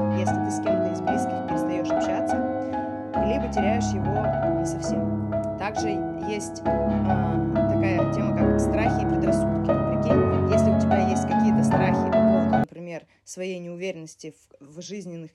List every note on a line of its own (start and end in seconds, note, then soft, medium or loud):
0.00 3.11 G#2 medium
0.00 1.46 C5 medium
0.00 0.30 G#5 medium
0.27 1.48 D#3 soft
0.27 0.69 F#5 medium
0.66 2.28 F#3 soft
0.66 1.09 E5 medium
1.07 2.31 C4 medium
1.07 1.50 F#5 medium
1.48 3.12 D#3 medium
1.48 3.12 C5 medium
1.48 1.91 G#5 medium
1.90 1.97 E5 medium
1.97 2.04 F#5 medium
2.04 2.33 E5 medium
2.29 3.13 C4 medium
2.29 2.74 F#5 medium
2.73 3.12 G#5 medium
3.14 6.61 C#2 medium
3.14 4.22 E5 medium
3.14 3.58 G#5 medium
3.57 4.87 G#2 soft
3.57 4.07 F#5 medium
4.00 5.74 C#3 soft
4.05 4.15 G#5 medium
4.16 4.25 F#5 medium
4.24 4.33 E5 medium
4.33 4.43 F#5 medium
4.43 5.76 E3 soft
4.43 4.83 E5 medium
4.84 6.62 G#2 soft
4.84 6.61 B4 soft
4.84 5.31 E5 medium
5.32 5.79 E5 medium
5.76 6.63 E3 soft
5.76 6.23 F#5 medium
6.22 6.64 G#5 medium
6.65 8.38 C#2 medium
6.65 8.37 B4 medium
6.65 7.54 E5 medium
6.65 7.10 G#5 medium
6.86 7.51 G#2 soft
7.08 7.94 C#3 soft
7.08 7.55 F#5 medium
7.29 7.72 E3 soft
7.52 8.16 G#2 soft
7.52 8.00 E5 medium
7.74 9.03 E3 soft
7.96 8.82 C#3 soft
7.96 8.42 D#5 medium
8.18 8.61 G#2 soft
8.40 10.06 C#2 medium
8.40 10.07 E4 medium
8.40 10.07 G#4 medium
8.40 8.85 C#5 medium
8.62 9.24 G#2 soft
8.83 9.68 C#3 soft
8.83 9.28 F#5 medium
9.05 9.46 E3 medium
9.26 9.89 G#2 soft
9.26 9.70 E5 medium
9.48 10.09 E3 medium
9.69 10.09 C#3 medium
9.69 10.09 D#5 medium
9.90 10.10 G#2 soft
10.10 11.70 F#1 medium
10.10 11.70 F#2 medium
10.10 11.70 F#4 medium
10.10 11.70 A4 medium
10.10 10.48 D#5 medium
10.31 10.91 C#3 medium
10.51 11.29 A3 medium
10.51 10.89 E5 medium
10.72 11.10 C#4 medium
10.91 11.50 C#3 medium
10.91 11.33 F#5 medium
11.11 12.32 C#4 medium
11.31 12.11 A3 medium
11.31 11.70 G#5 loud
11.52 11.90 C#3 medium
11.71 12.64 F#1 medium
11.71 12.64 F#2 medium
11.71 12.64 C#5 medium
11.71 12.51 F#5 medium
11.71 12.15 A5 loud
11.92 12.53 C#3 medium
12.12 12.64 A3 medium
12.12 12.56 E5 medium
12.34 12.64 C#4 medium
12.53 12.64 C#3 medium
12.53 12.64 F#5 medium